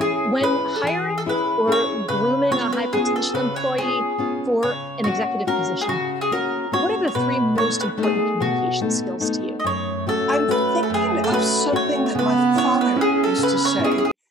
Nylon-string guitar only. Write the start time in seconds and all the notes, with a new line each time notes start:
0.00 C#4 E4 G#4
0.41 C#4 E4 G#4
0.83 E3
1.26 C#4 E4 G#4
1.67 C#4 E4 G#4
2.09 C#3
2.51 B3 C#4 F4
2.93 B3 C#4 F4
3.34 C#3
3.78 B3 C#4 F4
4.18 B3 C#4 F4
4.64 C#3
5.06 A#3 C#4 F#4
5.47 A#3 C#4 F#4
5.88 C#3
6.31 A#3 C#4 F#4
6.72 A#3 C#4 F#4
7.15 B2
7.55 A3 B3 D#4
7.98 A3 B3 D#4
8.40 B2
8.81 A3 B3 D#4
9.21 A3 B3 D#4
9.64 F#2
10.07 A3 C#4 F#4
10.48 A3 C#4 F#4
10.90 F#2
11.30 A3 C#4 F#4
11.72 A3 C#4 F#4
12.15 C#3
12.55 B3 C#4 E4
12.95 B3 C#4 E4
13.38 C#3
13.79 B3 C#4 E4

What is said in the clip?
when hiring or grooming a high potential employee for an executive position, what are the three most important communication skills to you? I'm thinking of something that my father used to say,